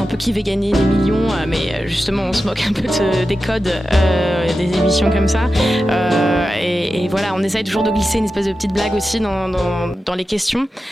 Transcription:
0.00 0.70 A1 medium
0.72 1.50 B1 medium
0.72 1.96 D3 medium
0.72 1.96 G3 medium
0.72 1.96 C4 medium
0.72 1.96 E4 loud
0.72 snare medium
0.72 hi-hat pedal soft
1.28 snare soft
1.53 2.30 A#1 medium
1.53 brush sweep medium
1.53 snare soft
2.32 3.10 A1 medium
2.32 snare medium
2.32 hi-hat pedal medium
2.86 3.09 G3 medium
2.86 3.10 A3 medium
2.86 3.09 D4 medium
2.86 3.10 D#4 medium
2.86 snare soft
3.12 3.89 B1 medium
3.12 brush sweep soft
3.12 snare soft
3.40 snare soft
3.65 snare soft
3.91 4.70 D#2 medium
3.91 4.72 G3 medium
3.91 4.72 A3 medium
3.91 4.73 D4 medium
3.91 4.73 D#4 medium
3.91 snare medium
3.91 hi-hat pedal medium
4.48 snare soft
4.72 5.52 D2 medium
4.72 brush sweep medium
4.72 snare medium
4.77 5.02 D4 medium
4.77 5.01 F#4 medium
4.77 5.01 A4 medium
4.77 5.01 D5 medium
5.06 5.53 E4 medium
5.06 5.53 E5 medium
5.54 6.33 A2 loud
5.54 snare medium
5.54 hi-hat pedal medium
5.59 5.92 C4 medium
5.59 5.92 F#4 medium
5.59 5.92 A4 medium
5.59 5.91 C5 medium
6.09 6.32 G2 medium
6.09 6.32 E3 medium
6.09 6.32 A3 medium
6.09 6.32 D4 medium
6.09 6.33 F#4 medium
6.09 snare soft
6.35 7.92 G2 medium
6.35 brush sweep soft
6.86 9.54 E3 soft
6.86 9.56 A3 soft
6.92 9.57 D4 soft
6.92 9.59 G4 soft
7.16 snare soft
7.16 hi-hat pedal soft
7.70 9.56 G3 soft
7.70 9.56 B3 soft
7.70 9.57 E4 soft
7.75 9.30 D5 medium
7.75 8.78 E5 medium
7.75 8.49 A5 medium
7.95 9.27 D2 medium
7.95 brush sweep soft
8.76 9.54 B4 medium
8.76 9.54 E5 medium
8.76 9.53 G5 medium
8.76 snare soft
8.76 hi-hat pedal medium
9.30 9.54 B1 medium
9.55 9.94 A#1 medium
9.55 brush sweep soft
9.55 snare soft
9.59 9.94 F4 soft
9.59 9.94 G#4 soft
9.59 9.94 C5 medium

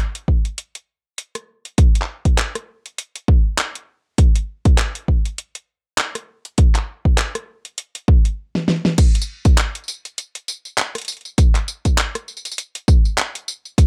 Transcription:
0.15 closed hi-hat medium
0.28 kick medium
0.45 closed hi-hat soft
0.58 closed hi-hat medium
0.75 closed hi-hat soft
1.18 closed hi-hat medium
1.35 cross-stick soft
1.35 closed hi-hat soft
1.65 closed hi-hat soft
1.78 kick loud
1.78 closed hi-hat medium
1.95 closed hi-hat soft
2.02 clap soft
2.25 kick medium
2.25 closed hi-hat soft
2.38 clap loud
2.38 closed hi-hat medium
2.55 cross-stick medium
2.55 closed hi-hat soft
2.86 closed hi-hat soft
2.98 closed hi-hat medium
3.16 closed hi-hat medium
3.28 kick loud
3.58 clap loud
3.58 closed hi-hat medium
3.75 closed hi-hat medium
4.18 kick loud
4.18 closed hi-hat medium
4.36 closed hi-hat medium
4.65 kick loud
4.65 closed hi-hat soft
4.78 clap loud
4.78 closed hi-hat medium
4.95 closed hi-hat medium
5.08 kick medium
5.25 closed hi-hat soft
5.38 closed hi-hat medium
5.55 closed hi-hat medium
5.98 clap loud
5.98 closed hi-hat medium
6.15 cross-stick soft
6.15 closed hi-hat medium
6.45 closed hi-hat soft
6.58 kick loud
6.58 closed hi-hat medium
6.75 clap soft
6.75 closed hi-hat medium
7.05 kick medium
7.18 clap loud
7.18 closed hi-hat medium
7.35 cross-stick medium
7.35 closed hi-hat medium
7.65 closed hi-hat soft
7.78 closed hi-hat medium
7.95 closed hi-hat medium
8.08 kick loud
8.25 closed hi-hat soft
8.55 snare medium
8.68 snare medium
8.85 snare medium
8.98 kick loud
8.98 closed hi-hat medium
8.98 crash loud
8.98 tambourine soft
9.15 closed hi-hat medium
9.15 tambourine soft
9.22 tambourine medium
9.45 kick loud
9.45 closed hi-hat soft
9.45 tambourine soft
9.58 clap loud
9.58 closed hi-hat medium
9.58 tambourine soft
9.75 closed hi-hat medium
9.75 tambourine soft
9.84 tambourine soft
9.88 tambourine medium
10.05 closed hi-hat soft
10.05 tambourine soft
10.18 closed hi-hat medium
10.18 tambourine soft
10.35 closed hi-hat medium
10.35 tambourine soft
10.48 tambourine medium
10.65 tambourine soft
10.78 clap loud
10.78 closed hi-hat medium
10.78 tambourine soft
10.95 cross-stick soft
10.95 closed hi-hat medium
10.95 tambourine soft
10.98 closed hi-hat soft
11.02 closed hi-hat soft
11.05 closed hi-hat soft
11.08 closed hi-hat soft
11.08 tambourine medium
11.12 closed hi-hat soft
11.17 closed hi-hat soft
11.21 closed hi-hat soft
11.25 tambourine soft
11.38 kick loud
11.38 closed hi-hat medium
11.38 tambourine soft
11.55 clap soft
11.55 closed hi-hat medium
11.55 tambourine soft
11.68 tambourine medium
11.85 kick medium
11.85 closed hi-hat soft
11.85 tambourine soft
11.98 clap loud
11.98 closed hi-hat medium
11.98 tambourine soft
12.15 cross-stick medium
12.15 closed hi-hat medium
12.15 tambourine soft
12.28 tambourine soft
12.37 tambourine soft
12.45 closed hi-hat soft
12.45 tambourine soft
12.52 tambourine medium
12.58 closed hi-hat medium
12.58 tambourine soft
12.75 closed hi-hat medium
12.75 tambourine soft
12.88 kick loud
12.88 tambourine medium
13.05 tambourine soft
13.18 clap loud
13.18 closed hi-hat medium
13.18 tambourine soft
13.35 closed hi-hat medium
13.35 tambourine soft
13.48 tambourine medium
13.65 tambourine soft
13.78 kick loud
13.78 closed hi-hat medium
13.78 tambourine soft

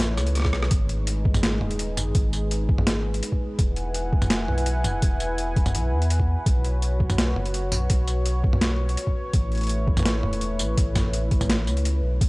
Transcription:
0.00 0.19 A1 medium
0.00 0.69 A3 medium
0.00 0.69 E4 medium
0.00 0.69 B4 medium
0.00 0.69 C#5 loud
0.00 tambourine soft
0.17 0.52 C#2 loud
0.17 cross-stick medium
0.17 tambourine soft
0.27 closed hi-hat soft
0.35 cross-stick soft
0.35 closed hi-hat medium
0.38 cross-stick soft
0.40 cross-stick medium
0.42 kick medium
0.42 cross-stick medium
0.45 cross-stick medium
0.53 0.70 B1 loud
0.53 cross-stick medium
0.63 cross-stick medium
0.71 1.60 G#1 loud
0.71 3.56 G#3 medium
0.71 3.56 D#4 medium
0.71 3.56 G#4 medium
0.71 9.30 B4 medium
0.71 kick loud
0.71 closed hi-hat medium
0.89 closed hi-hat soft
1.07 closed hi-hat medium
1.25 kick loud
1.34 mid tom medium
1.34 tambourine soft
1.43 snare loud
1.43 closed hi-hat medium
1.61 1.98 D#1 medium
1.61 mid tom medium
1.71 closed hi-hat soft
1.79 closed hi-hat medium
1.97 2.14 G#1 medium
1.97 mid tom medium
1.97 tambourine medium
2.15 2.68 G#1 loud
2.15 kick loud
2.15 closed hi-hat medium
2.33 tambourine soft
2.51 closed hi-hat medium
2.69 3.22 G#1 medium
2.69 kick loud
2.78 mid tom medium
2.87 snare loud
2.87 closed hi-hat medium
3.14 closed hi-hat soft
3.23 closed hi-hat medium
3.32 kick medium
3.59 4.47 E1 loud
3.59 6.44 E4 medium
3.59 6.44 F#5 medium
3.59 6.44 G#5 loud
3.59 kick loud
3.59 closed hi-hat medium
3.76 closed hi-hat soft
3.94 closed hi-hat medium
4.13 kick loud
4.22 mid tom medium
4.22 tambourine soft
4.30 snare loud
4.30 closed hi-hat medium
4.48 4.86 B1 medium
4.48 mid tom medium
4.58 closed hi-hat soft
4.66 closed hi-hat medium
4.84 5.01 E1 medium
4.84 mid tom medium
4.84 tambourine medium
5.02 5.55 E1 loud
5.02 kick loud
5.02 closed hi-hat medium
5.20 closed hi-hat soft
5.20 tambourine soft
5.38 closed hi-hat medium
5.56 5.76 E1 medium
5.56 kick loud
5.56 closed hi-hat soft
5.66 mid tom medium
5.66 tambourine soft
5.74 5.94 B1 loud
5.74 closed hi-hat medium
5.92 6.36 E2 medium
6.02 closed hi-hat soft
6.10 closed hi-hat medium
6.20 kick medium
6.46 7.35 B1 loud
6.46 9.31 F#4 medium
6.46 12.17 C#5 medium
6.46 kick loud
6.46 closed hi-hat medium
6.64 closed hi-hat soft
6.82 closed hi-hat medium
7.00 kick loud
7.10 mid tom medium
7.10 tambourine soft
7.18 snare loud
7.18 closed hi-hat medium
7.36 7.73 F#1 medium
7.36 mid tom medium
7.46 closed hi-hat soft
7.54 closed hi-hat medium
7.71 7.88 B1 medium
7.71 mid tom medium
7.71 tambourine medium
7.90 8.43 B1 medium
7.90 kick loud
7.90 closed hi-hat medium
8.08 closed hi-hat soft
8.08 tambourine soft
8.26 closed hi-hat medium
8.44 8.97 B1 medium
8.44 kick loud
8.53 mid tom medium
8.61 snare loud
8.61 closed hi-hat medium
8.89 closed hi-hat soft
8.97 closed hi-hat medium
9.07 kick medium
9.33 10.22 A1 loud
9.33 12.18 A3 medium
9.33 12.18 E4 medium
9.33 12.18 B4 medium
9.33 kick loud
9.33 closed hi-hat medium
9.52 closed hi-hat soft
9.55 closed hi-hat soft
9.58 closed hi-hat soft
9.61 closed hi-hat soft
9.63 closed hi-hat soft
9.67 closed hi-hat soft
9.69 closed hi-hat medium
9.87 kick loud
9.97 mid tom medium
9.97 tambourine soft
9.99 mid tom medium
10.03 snare loud
10.03 closed hi-hat medium
10.03 mid tom medium
10.23 10.61 E1 medium
10.23 mid tom medium
10.33 closed hi-hat soft
10.41 closed hi-hat medium
10.59 10.76 A1 medium
10.59 tambourine medium
10.77 11.30 A1 loud
10.77 kick loud
10.77 closed hi-hat medium
10.95 kick medium
10.95 snare medium
10.95 closed hi-hat soft
10.95 mid tom medium
10.95 tambourine soft
11.13 closed hi-hat medium
11.31 11.68 A1 medium
11.31 kick loud
11.31 closed hi-hat soft
11.41 mid tom medium
11.41 tambourine soft
11.50 snare loud
11.50 closed hi-hat medium
11.67 12.02 C#2 medium
11.67 tambourine soft
11.77 closed hi-hat soft
11.85 closed hi-hat medium
12.03 12.20 B1 loud
12.20 12.28 G#1 loud
12.20 12.28 G#3 medium
12.20 12.28 D#4 medium
12.20 12.28 G#4 medium
12.20 12.28 B4 loud
12.20 kick loud
12.20 closed hi-hat medium

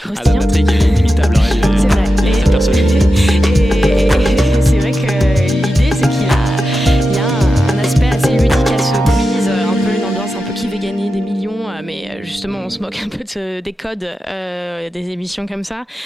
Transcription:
0.25 0.52 G1 loud
0.25 1.14 G3 medium
0.25 4.34 G3 medium
0.25 4.34 A#3 medium
0.25 1.14 D4 medium
0.25 4.34 F4 medium
0.25 1.14 A4 medium
0.25 1.14 A#4 medium
0.25 1.14 F5 medium
0.25 4.34 A5 medium
0.25 kick loud
0.25 low conga medium
0.25 shaker medium
0.41 shaker medium
0.53 1.32 D2 medium
0.53 low bongo medium
0.53 shaker medium
0.68 cross-stick medium
0.68 shaker medium
0.80 kick medium
0.80 high bongo medium
0.80 shaker medium
0.96 mid tom medium
0.96 shaker medium
1.08 shaker medium
1.23 cross-stick medium
1.23 shaker medium
1.35 2.42 G1 loud
1.35 kick loud
1.35 low conga medium
1.35 shaker medium
1.51 cross-stick medium
1.51 low bongo medium
1.51 shaker soft
1.63 2.30 G3 medium
1.63 2.30 D4 medium
1.63 2.30 A4 medium
1.63 2.30 A#4 medium
1.63 2.31 D5 medium
1.63 cross-stick loud
1.63 high bongo medium
1.63 low conga medium
1.63 shaker medium
1.78 low bongo medium
1.78 shaker soft
1.91 kick medium
1.91 clap medium
1.91 high bongo medium
1.91 shaker medium
2.05 shaker soft
2.17 cross-stick medium
2.17 shaker medium
2.33 shaker medium
2.45 2.72 G1 loud
2.45 3.34 G3 medium
2.45 3.34 D4 medium
2.45 3.34 A4 medium
2.45 3.35 A#4 medium
2.45 2.53 B4 medium
2.45 kick loud
2.45 low conga medium
2.45 shaker medium
2.53 3.38 C5 medium
2.61 shaker medium
2.73 3.52 D2 medium
2.73 low bongo medium
2.73 shaker medium
2.88 shaker medium
3.00 kick medium
3.00 high bongo medium
3.00 shaker medium
3.16 mid tom medium
3.16 shaker medium
3.28 cross-stick medium
3.28 shaker medium
3.43 snare medium
3.43 shaker medium
3.55 4.34 G1 loud
3.55 kick loud
3.55 low conga medium
3.55 shaker medium
3.71 cross-stick medium
3.71 low bongo medium
3.71 shaker soft
3.83 4.38 G3 medium
3.83 4.37 D4 medium
3.83 4.38 A4 medium
3.83 4.38 A#4 medium
3.83 3.91 C5 medium
3.83 cross-stick loud
3.83 high bongo medium
3.83 low conga medium
3.83 shaker medium
3.90 4.38 D5 medium
3.99 low bongo medium
3.99 shaker soft
4.11 kick medium
4.11 clap medium
4.11 high bongo medium
4.11 shaker medium
4.25 cross-stick medium
4.25 snare medium
4.25 shaker soft
4.37 4.64 C2 medium
4.37 5.27 C3 medium
4.37 9.02 C3 medium
4.37 9.02 A#3 medium
4.37 5.27 C4 medium
4.37 4.46 D4 medium
4.37 9.02 D#4 medium
4.37 5.27 A#4 medium
4.37 9.02 D5 medium
4.37 5.27 D5 loud
4.37 snare medium
4.37 shaker medium
4.45 5.30 D#4 medium
4.53 shaker medium
4.66 kick loud
4.66 low conga medium
4.66 shaker medium
4.81 shaker medium
4.93 low bongo medium
4.93 shaker medium
5.08 cross-stick medium
5.08 shaker medium
5.20 kick medium
5.20 high bongo medium
5.20 shaker medium
5.36 mid tom medium
5.36 shaker medium
5.48 shaker medium
5.63 cross-stick medium
5.63 shaker medium
5.75 kick loud
5.75 low conga medium
5.75 shaker medium
5.91 cross-stick medium
5.91 low bongo medium
5.91 shaker soft
6.03 6.70 C3 medium
6.03 6.71 C4 medium
6.03 6.71 D#4 medium
6.03 6.71 A#4 medium
6.03 6.71 F5 loud
6.03 cross-stick loud
6.03 high bongo medium
6.03 low conga medium
6.03 shaker medium
6.19 low bongo medium
6.19 shaker soft
6.31 kick medium
6.31 clap medium
6.31 high bongo medium
6.31 shaker medium
6.46 shaker soft
6.58 cross-stick medium
6.58 shaker medium
6.74 shaker medium
6.86 7.74 C3 medium
6.86 7.75 C4 medium
6.86 7.75 D#4 medium
6.86 7.75 A#4 medium
6.86 7.75 F5 medium
6.86 kick loud
6.86 low conga medium
6.86 shaker medium
7.01 shaker medium
7.13 low bongo medium
7.13 shaker medium
7.29 low bongo medium
7.29 shaker medium
7.41 kick medium
7.41 high bongo medium
7.41 shaker medium
7.56 mid tom medium
7.56 shaker medium
7.69 cross-stick medium
7.69 shaker medium
7.83 snare medium
7.83 high bongo soft
7.83 shaker medium
7.96 kick loud
7.96 low conga medium
7.96 shaker medium
8.12 cross-stick medium
8.12 low bongo medium
8.12 shaker soft
8.23 8.91 C3 medium
8.23 8.91 C4 medium
8.23 8.91 D#4 medium
8.23 8.91 A#4 medium
8.23 8.91 C5 loud
8.23 8.49 G5 medium
8.23 cross-stick loud
8.23 high bongo medium
8.23 low conga medium
8.23 shaker medium
8.39 kick medium
8.39 low bongo medium
8.39 shaker soft
8.51 8.65 F5 medium
8.51 8.65 G5 medium
8.51 8.66 C6 medium
8.51 kick medium
8.51 clap medium
8.51 high bongo medium
8.51 shaker medium
8.66 8.78 G5 medium
8.66 8.93 A5 medium
8.66 8.93 D6 medium
8.66 cross-stick medium
8.66 snare medium
8.66 shaker soft
8.78 8.93 A#5 medium
8.78 snare medium
8.78 shaker medium
8.94 9.07 F5 medium
8.94 9.20 A#5 medium
8.94 shaker medium
9.04 12.09 G3 medium
9.04 12.02 G3 medium
9.04 12.02 A#3 medium
9.04 12.10 D4 medium
9.04 12.02 F4 medium
9.04 12.11 A4 medium
9.04 12.12 A#4 medium
9.04 12.02 A5 medium
9.04 kick loud
9.04 crash medium
9.04 low conga medium
9.09 12.13 F5 medium

